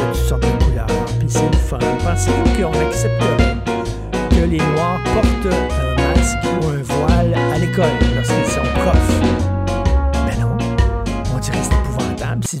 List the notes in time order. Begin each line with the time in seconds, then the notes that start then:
Already playing: F4 A#4
0.14 B1, closed hi-hat
0.42 F#3 A#3 B3 D#4 F#4 A#4, closed hi-hat
0.60 F#1, kick, cross-stick, closed hi-hat
0.88 F#3 A#3 B3 D#4 F#4 A#4, closed hi-hat
1.07 A#1, closed hi-hat
1.35 F#3 A#3 B3 D#4 F#4 A#4, closed hi-hat
1.53 F#1, kick, cross-stick, closed hi-hat
1.80 F#3 A#3 B3 D#4 F#4 A#4, closed hi-hat
1.99 F#1, closed hi-hat
2.27 F3 A#3 C#4 F4 F#4 A#4, closed hi-hat
2.45 C#2, kick, snare, closed hi-hat
2.73 F3 A#3 C#4 F4 F#4 A#4, closed hi-hat
2.92 A#1 C#5, closed hi-hat
3.19 F3 A#3 C#4 F4 F#4 A#4 D#5, closed hi-hat
3.38 G1 F5, kick, snare, closed hi-hat
3.66 F3 A#3 C#4 F4 F#4 A#4, closed hi-hat
3.85 G#1, closed hi-hat
4.13 F#3 B3 D#4 F#4 G#4 B4, closed hi-hat
4.31 D#2, kick, snare, closed hi-hat
4.59 F#3 B3 D#4 F#4 G#4 B4, closed hi-hat
4.77 B1, closed hi-hat
5.05 F#3 B3 D#4 F#4 G#4 B4, closed hi-hat
5.23 C2, kick, snare, closed hi-hat
5.51 F#3 B3 D#4 F#4 G#4 B4, closed hi-hat
5.70 C#2 D#5, closed hi-hat
5.96 F3 B3 C#4 F4 B4 C#5, closed hi-hat
6.15 G#1 F5, kick, snare, closed hi-hat
6.43 F3 B3 C#4 F4 B4, closed hi-hat
6.62 D#2, closed hi-hat
6.89 F3 B3 C#4 F4 B4, closed hi-hat
7.08 A#1, kick, snare, closed hi-hat
7.35 F3 B3 C#4 F4 B4, open hi-hat
7.54 B1, closed hi-hat
7.81 F#3 A#3 B3 D#4 F#4 A#4, closed hi-hat
8.01 A#1, kick, snare, closed hi-hat
8.28 F#3 A#3 B3 D#4 F#4 A#4 C#5, closed hi-hat
8.47 C#2 D#5, snare
8.63 snare
8.75 F#3 B3 C#4 F#4 B4 C#5
8.93 F1 D#4 F#4, kick, snare
9.09 snare
9.21 F#3 B3 C#4 F#4 B4, snare
9.39 F#1 C#4, closed hi-hat
9.67 F3 A#3 C#4 F4, closed hi-hat
9.86 C#2, kick, cross-stick, closed hi-hat
10.13 F3 A#3 C#4 F4, closed hi-hat
10.32 A#1 A#3, muted clean electric guitar stroke, closed hi-hat
10.59 F3 A#3 C#4 F4, closed hi-hat
10.78 G1, kick, cross-stick, closed hi-hat
11.06 F3 G#3 A#3 C#4 F4, closed hi-hat
11.24 G#1, closed hi-hat
11.52 F#3 B3 D#4 F#4, closed hi-hat
11.71 D#2, kick, cross-stick, closed hi-hat
11.99 F#3 B3 D#4 F#4, closed hi-hat
12.18 A#1, closed hi-hat